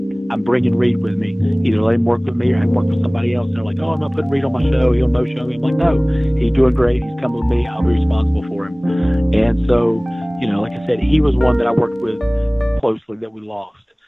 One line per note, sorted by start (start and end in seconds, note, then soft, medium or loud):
0.00 0.63 G3 medium
0.00 0.63 C4 medium
0.00 0.63 D4 medium
0.00 0.63 G4 medium
0.00 0.63 A#4 medium
0.60 1.27 G#2 medium
0.60 1.28 F#3 medium
0.60 1.29 B3 medium
0.64 1.30 C#4 medium
0.64 1.30 A#4 medium
1.39 2.18 G2 medium
1.39 2.19 F3 medium
1.39 2.19 A#3 medium
1.43 2.20 C4 medium
1.43 1.51 G#4 medium
1.52 2.24 A4 medium
2.43 2.56 G2 medium
2.43 2.57 F3 medium
2.43 2.58 A#3 medium
2.47 2.58 C4 medium
2.47 2.59 A4 medium
2.58 3.84 G2 medium
2.58 3.85 F3 medium
2.58 3.86 A#3 medium
2.63 3.87 C4 medium
2.63 2.70 A#4 medium
2.71 3.91 C5 medium
3.82 4.19 G5 medium
4.22 4.44 F5 medium
4.46 4.83 D5 medium
4.59 5.17 C2 loud
4.59 5.38 D#3 medium
4.59 5.39 C4 medium
4.63 5.40 D4 medium
4.63 5.41 A#4 medium
5.63 5.76 D#3 medium
5.63 5.77 C4 medium
5.67 5.78 D4 medium
5.67 5.79 C5 medium
5.79 6.81 A#1 medium
5.79 7.05 D#3 medium
5.79 7.06 C4 medium
5.79 7.07 D4 medium
5.85 7.08 A#4 medium
6.85 6.99 A#1 medium
7.02 7.24 G5 soft
7.26 7.41 A#5 medium
7.42 7.62 C2 medium
7.42 7.64 A5 medium
7.65 8.03 G5 medium
7.79 8.37 D2 loud
7.79 8.58 F3 medium
7.79 8.59 C4 medium
7.79 8.60 D4 medium
7.85 8.61 A4 medium
8.83 8.96 F3 medium
8.83 8.97 C4 medium
8.87 8.98 D4 medium
8.87 8.99 A4 medium
8.99 9.36 C2 medium
8.99 10.25 F3 medium
8.99 10.26 C4 medium
9.03 10.27 D4 medium
9.03 10.28 C5 medium
9.41 9.76 A1 loud
9.81 10.03 A5 medium
10.06 10.20 G5 medium
10.22 10.58 F5 medium
10.62 10.99 D5 medium
11.01 11.57 A#1 loud
11.01 12.80 G3 medium
11.01 12.80 C4 medium
11.01 12.80 D4 medium
11.41 12.23 A#4 loud
12.21 12.80 A1 medium
12.21 12.59 D5 medium
12.61 12.76 D5 medium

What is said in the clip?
I'm bringing Reid with me. Either let him work with me or have him work with somebody else. And they're like, oh, I'm not putting Reid on my show. He'll no show me. I'm like, no, he's doing great. He's coming with me. I'll be responsible for him. And so you know, like I said, he was one that I worked with closely that we lost.